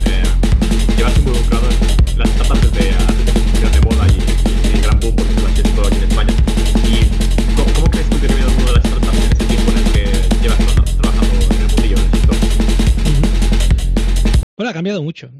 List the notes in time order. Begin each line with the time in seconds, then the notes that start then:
Already playing: F1
0.06 snare, closed hi-hat
0.23 snare, closed hi-hat
0.43 snare, closed hi-hat
0.52 kick
0.62 snare, closed hi-hat
0.71 snare, closed hi-hat
0.79 closed hi-hat
0.89 snare
0.98 snare, closed hi-hat
1.07 snare, closed hi-hat
1.15 F1, kick, closed hi-hat
1.26 snare
1.34 snare, closed hi-hat
1.43 closed hi-hat
1.52 snare, closed hi-hat
1.62 snare
1.70 snare, closed hi-hat
1.81 snare
1.88 closed hi-hat
1.99 kick
2.07 closed hi-hat
2.25 snare, closed hi-hat
2.36 snare
2.44 closed hi-hat
2.54 snare
2.62 F1, kick, closed hi-hat
2.72 snare
2.80 snare, closed hi-hat
2.90 snare
2.99 snare, closed hi-hat
3.09 snare, closed hi-hat
3.17 snare
3.27 snare, closed hi-hat
3.36 snare, closed hi-hat
3.46 snare
3.54 snare, closed hi-hat
3.64 snare
3.72 C2, closed hi-hat
3.83 kick
3.91 snare, closed hi-hat
4.01 F2, snare
4.09 F1, kick, closed hi-hat
4.19 snare
4.27 snare, closed hi-hat
4.38 closed hi-hat
4.46 snare, closed hi-hat
4.56 snare
4.64 snare, closed hi-hat
4.74 snare
4.83 closed hi-hat
4.92 kick
5.02 closed hi-hat
5.18 snare, closed hi-hat
5.29 snare
5.37 snare, closed hi-hat
5.47 snare
5.55 F1, closed hi-hat
5.65 snare, closed hi-hat
5.74 snare
5.84 closed hi-hat
5.92 snare, closed hi-hat
6.10 snare, closed hi-hat
6.29 snare, closed hi-hat
6.38 kick
6.47 snare, closed hi-hat
6.57 snare, closed hi-hat
6.66 closed hi-hat
6.75 snare
6.84 snare, closed hi-hat
6.93 snare, closed hi-hat
7.02 F1, kick, closed hi-hat
7.11 snare
7.20 snare, closed hi-hat
7.31 closed hi-hat
7.38 snare, closed hi-hat
7.48 snare
7.57 snare, closed hi-hat
7.67 snare
7.75 closed hi-hat
7.86 kick
7.93 snare, closed hi-hat
8.12 snare, closed hi-hat
8.22 snare
8.29 snare, closed hi-hat
8.40 snare
8.48 F1, snare, closed hi-hat
8.58 snare
8.67 closed hi-hat
8.75 kick
8.85 snare, closed hi-hat
9.03 snare, closed hi-hat
9.13 snare, closed hi-hat
9.17 snare, closed hi-hat
9.22 closed hi-hat
9.32 kick
9.39 snare, closed hi-hat
9.49 snare, closed hi-hat
9.58 D#1, snare, closed hi-hat
9.68 snare, closed hi-hat
9.76 snare, closed hi-hat
9.86 snare, closed hi-hat
9.94 F1, kick, closed hi-hat
10.05 snare
10.13 snare, closed hi-hat
10.23 closed hi-hat
10.31 snare, closed hi-hat
10.41 snare
10.48 snare, closed hi-hat
10.59 snare
10.68 closed hi-hat
10.77 kick
10.86 closed hi-hat
11.03 snare, closed hi-hat
11.13 snare
11.22 snare, closed hi-hat
11.32 snare
11.41 F1, closed hi-hat
11.51 snare, closed hi-hat
11.59 snare
11.69 closed hi-hat
11.77 snare, closed hi-hat
11.96 snare, closed hi-hat
12.13 snare, closed hi-hat
12.24 kick
12.31 snare, closed hi-hat
12.42 snare, closed hi-hat
12.50 closed hi-hat
12.60 snare
12.68 snare, closed hi-hat
12.79 snare, closed hi-hat
12.87 F1, kick, closed hi-hat
12.97 snare
13.05 snare, closed hi-hat
13.15 closed hi-hat
13.23 snare, closed hi-hat
13.33 snare
13.42 snare, closed hi-hat
13.52 snare
13.60 closed hi-hat
13.71 kick
13.78 closed hi-hat
13.97 snare, closed hi-hat
14.07 snare
14.16 closed hi-hat
14.25 snare
14.34 F1, kick, closed hi-hat